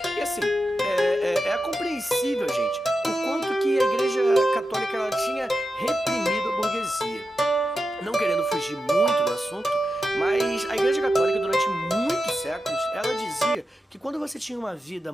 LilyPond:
\new Staff \with { instrumentName = "Cuban tres" } { \time 4/4 \key c \major \tempo 4 = 159 f'4 aes'4 c''8 aes'4 d''8~ | d''8 f''4 b'4 d''4 e''8 | e'4 g'4 c''8 g'4 c''8 | r8 g'4 e''4 c''4 e''8 |
e'8 c''4 e''4 a'4 d'8~ | d'8 f'4 d''4 a'4 d''8 | d'8 b'4 d''4 g'4 e'8~ | e'8 g'4 e''4 c''4 e''8 |
e'8 b'4 e''4 a'4 d'8 | }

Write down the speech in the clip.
E assim, é, é, é, compreensível, gente, o quanto que a Igreja Católica ela tinha reprimido a burguesia. Não querendo fugir muito do assunto, mas a Igreja Católica, durante muitos séculos, ela dizia que quando você tinha uma vida